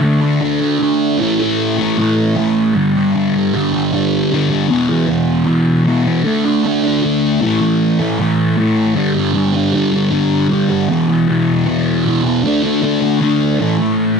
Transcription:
0.01 D3 A3
0.05 D4
0.21 A3 D4
0.41 D3 A3 D4
0.61 A3 D4
0.79 D3 A3 D4
1.18 A2 E3
1.22 A3
1.39 E3 A3
1.78 E3 A3
1.97 A2 E3 A3
2.36 A2 E3 A3
2.74 G2 D3
2.78 G3
2.93 G3
2.98 D3
3.13 G2 D3 G3
3.35 D3 G3
3.54 G2 D3 G3
3.73 D3 G3
3.92 G2 D3 G3
4.31 G2 D3 G3
4.50 D3 G3
4.69 E2 B2 E3
4.89 B2 E3
5.07 E2 B2 E3
5.45 E2 B2 E3
5.84 E2 B2 E3
6.03 B2 E3
6.24 D3 A3 D4
6.45 A3 D4
6.64 D3 A3 D4
6.83 A3 D4
7.02 D3 A3 D4
7.41 A2 E3
7.45 A3
7.61 E3 A3
7.99 E3 A3
8.18 A2 E3 A3
8.57 A2 E3 A3
8.95 G2 D3 G3
9.14 D3 G3
9.33 G2 D3 G3
9.53 D3 G3
9.73 G2 D3 G3
9.92 D3 G3
10.11 G2 D3 G3
10.49 G2 D3
10.53 G3
10.69 D3 G3
10.88 E2 B2 E3
11.07 E3
11.11 B2
11.27 E2 B2 E3
11.66 E2 B2 E3
12.04 E2 B2 E3
12.24 E3
12.28 B2
12.43 D3 A3 D4
12.63 A3 D4
12.82 D3 A3 D4
13.01 A3 D4
13.20 D3 A3 D4
13.59 A2 E3 A3
13.78 E3 A3

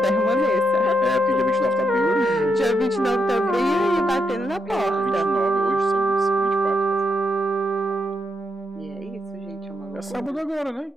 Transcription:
Already playing: G3 C5
1.89 A#4
2.38 A4
2.87 A4
2.97 G4
3.50 F4
4.68 A4
4.79 G4

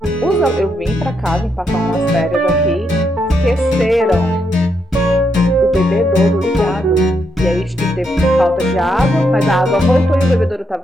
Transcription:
0.04 E2 E3 B3 D4 G#4
0.30 B3 D4 G#4
0.45 E3 B3 D4 G#4
0.85 B1 E3 B3 D4 G#4
1.26 E3 B3 D4 G#4
1.67 A1 C#3 E3 A3 C#4 G4 A4
1.93 A3 C#4 G4 C#5
2.07 C#3 E3 A3 C#4 G4
2.34 D5
2.48 E2 C#3 E3 A3 C#4 G4
2.74 C#5
2.89 C#3 E3 A3 C#4 G4
3.17 A4
3.30 D2 D3 F3 C4 D4 A4 D5
3.56 C4 D4 A4 C5
3.71 D3 F3 C4 D4 A4
4.00 A4
4.12 F2 F3 C4 D#4 A4
4.52 F3 C4 D#4 A4
4.92 A#1 F3 G#3 C#4 F4 A#4 C#5
5.34 F3 G#3 C#4 F4 A#4 C5
5.73 F2 F3 G#3 C#4 F4 A#4 C#5
6.15 F3 G#3 C#4 F4 A#4
6.41 C#4 F4 A#4
6.55 D#2 D#3 F#3 C#4 D#4 G#4 A#4
6.83 F#4
6.96 D#3 F#3 C#4 D#4 A#4
7.37 A#1 D#3 F#3 C#4 D#4 A#4
7.78 D#3 F#3 C#4 D#4 A#4
8.04 C#4 D#4 A#4
8.17 D#2 D#3 F#3 C4 D#4 A#4
8.23 C5
8.60 D#3 F#3 C4 D#4 A#4
8.99 C3 D#3 F#3 C4 D#4 A#4 C5
9.41 D#3 F#3 C4 D#4 A#4
9.65 C4 D#4 A#4
9.79 F2 F3 A3 C4 F4 A4 C5
10.06 C5
10.21 F3 A3 C4 F4 A4

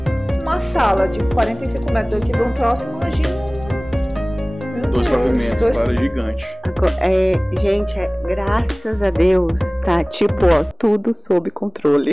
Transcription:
Already playing: C3 D#3 G3 C4 G4 C5
0.06 G2 C3 C5, kick, closed hi-hat
0.29 A#1 C4 C#5, kick, closed hi-hat
0.35 closed hi-hat
0.40 closed hi-hat
0.46 closed hi-hat
0.52 A#2 C#3 F3 A#3 F4 D#5, closed hi-hat
0.74 A#3 C#5, closed hi-hat
0.86 closed hi-hat
0.97 C#4 C5, closed hi-hat
1.20 A#1 C#4 A#4, kick, closed hi-hat
1.31 kick
1.42 A#2 C#5, finger snap, snare, closed hi-hat
1.65 A#1 A#3, closed hi-hat
1.71 closed hi-hat
1.77 closed hi-hat
1.82 closed hi-hat
1.88 A#1 A#2 C#5, kick, closed hi-hat
2.11 A#3, open hi-hat
2.22 A#1, kick
2.33 C2 G2 C3 D#3 G3 C4 G4 C5, kick, closed hi-hat
2.56 C4 C#5, closed hi-hat
2.64 closed hi-hat
2.71 closed hi-hat
2.79 C5 D#5, closed hi-hat
3.01 C2 C5, kick, closed hi-hat
3.13 kick
3.24 C3 C5 D#5, finger snap, snare, closed hi-hat
3.47 C4, closed hi-hat
3.55 closed hi-hat
3.62 closed hi-hat
3.70 C2 C3 C5, kick, closed hi-hat
3.92 G#1 C4 C#5, kick, closed hi-hat
3.98 closed hi-hat
4.04 closed hi-hat
4.10 closed hi-hat
4.15 G#2 D#3 G#3 G#4 D#5, closed hi-hat
4.38 G#3 C#5, closed hi-hat
4.61 C4 C5, closed hi-hat
4.83 G#1 C4 A#4, kick, closed hi-hat
4.95 kick
5.06 G#2 G#4, finger snap, snare, closed hi-hat
5.12 closed hi-hat
5.18 closed hi-hat
5.23 closed hi-hat
5.29 G#1 G#3 A#4, closed hi-hat
5.35 closed hi-hat
5.40 closed hi-hat
5.46 closed hi-hat
5.52 G#1 G#2 C5 D#5, kick, closed hi-hat
5.59 closed hi-hat
5.67 closed hi-hat
5.74 G#3 D#5, open hi-hat
5.86 G#1, kick
5.97 C2 C5, kick
6.20 C#5
6.43 D#5
6.65 C2 C5, kick
6.77 kick
6.88 D#5, finger snap, snare
7.33 G2 C5, kick
7.56 A#1 C#5, kick
7.79 D#5
8.02 C#5
8.24 C5
8.47 A#1 A#4, kick
8.58 kick
8.70 finger snap, snare
8.93 A#1
9.15 A#1 C#5, kick
9.49 A#1, kick
9.61 C2 C5, kick
9.84 C#5
10.06 D#5
10.29 C2 C5, kick
10.40 kick
10.52 D#5, finger snap, snare

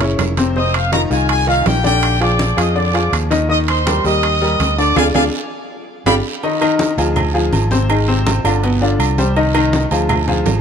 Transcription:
Already playing: F#1
0.00 C#3 C#4 E4, high conga, high timbale
0.19 F1, high conga, high timbale, low timbale, short guiro, claves
0.37 C3 C4 C5, high conga, high timbale, short guiro
0.56 C3 C4 C5 D#5 D#6, high conga, long guiro
0.74 F5, high conga, high timbale, claves
0.92 D#3 D#4 F4 A#4 A#5, high conga, high timbale, short guiro
1.10 C2 D#3 D#4 F4 G#4 G#5, high conga, short guiro
1.29 G#4 G#5, high conga, high timbale, long guiro, claves
1.47 D#3 D#4 F4 F5, high conga
1.66 A#1 G4 G5, high conga, high timbale, low timbale, short guiro
1.84 D3 D4 G4 D5 G5, high conga, short guiro
2.03 high conga, high timbale, long guiro, claves
2.21 F3 F4 G#4 D5 D6, high conga, high timbale
2.39 high conga, short guiro
2.57 F2 F3 F4 G#4 D#5 D#6, high conga, high timbale, short guiro, claves
2.75 D3 D4 D5 D6, high conga, long guiro
2.94 F3 F4 G#4, high conga, high timbale
3.13 D#2, high conga, high timbale, short guiro, claves
3.30 D#3 D#4 D#5, high conga, high timbale, short guiro
3.49 D#3 D#4 D#5 D#6, high conga, long guiro
3.68 C5 C6, high conga, high timbale, claves
3.86 G3 G4 A#4, high conga, high timbale, short guiro
4.04 D#2 G3 G4 A#4 D#5 D#6, high conga, short guiro
4.23 high conga, high timbale, long guiro, claves
4.41 G3 G4 A#4, high conga
4.60 D2, high conga, high timbale, short guiro
4.78 D3 D4 D5 D6, short guiro
4.96 D2 D4 F4 G#4 D5 F5 G#5, high conga, high timbale, long guiro, claves
5.14 D2 D4 F4 G#4 D5 F5 G#5, high conga, high timbale, long guiro, claves
6.06 G1 D4 F4 G4 F5 G5 B5, high conga, high timbale, long guiro, claves
6.43 D#3 D#4 D#5, high conga, low agogo, long guiro
6.61 D#3 D#4 D#5, high conga, low agogo, claves
6.79 high conga, short guiro
6.98 D2 F3 F4 G#4, high conga, low agogo, short guiro
7.16 high conga, low conga, low agogo, long guiro, claves
7.34 F3 F4 G#4, high conga
7.53 G#1, high conga, low agogo, short guiro
7.71 C3 C4 C5, high conga, short guiro
7.90 D#3 D#4 G#4, high conga, low agogo, long guiro, claves
8.08 C3 C4 C5, high conga
8.26 high conga, low agogo, short guiro
8.44 G1 D3 D4 F4, high conga, low agogo, short guiro, claves
8.63 B2 B3 B4, high conga, low agogo, long guiro
8.81 D3 D4 F4, high conga
8.99 C2, high conga, low agogo, short guiro, claves
9.18 G3 G4 C5, high conga, short guiro
9.36 D#3 D#4 D#5, high conga, low agogo, long guiro
9.54 D#3 D#4 D#5, high conga, low agogo, claves
9.73 high conga, short guiro
9.91 D2 F3 F4 G#4, high conga, low agogo, short guiro
10.09 high conga, low conga, low agogo, long guiro, claves
10.28 F3 F4 G#4, high conga, low conga
10.45 G#1, high conga, low timbale, low agogo, short guiro

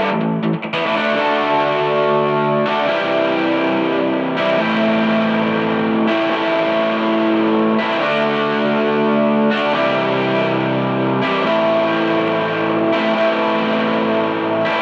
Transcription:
0.12 A2 E3
0.21 A2 E3
0.43 A2 E3
0.54 muted overdriven electric guitar stroke
0.64 muted overdriven electric guitar stroke
0.73 E3 B3
0.86 A2 E3
0.96 D3 A3 D4
1.16 D3 A3 D4 F#4
1.20 A4
2.66 D3 A3 D4 F#4 A4
2.86 C3 E3 G3 C4 E4
4.37 C3 E3 G3 C4 E4
4.57 A2 E3 A3 C4 E4
6.08 A2 E3 A3 C4 E4
6.30 A2 E3 A3 C4 E4
7.78 A2 E3 A3 C4 E4
7.99 D3 A3 D4 F#4
9.50 A3 D4 F#4
9.54 D3
9.72 C3 E3 G3 C4 E4
11.22 C3 E3 G3 C4 E4
11.43 A2 E3 A3 C4 E4
12.92 A2 E3 A3 C4 E4
13.14 A2 E3 A3 C4 E4
14.65 A2 E3 A3 C4 E4

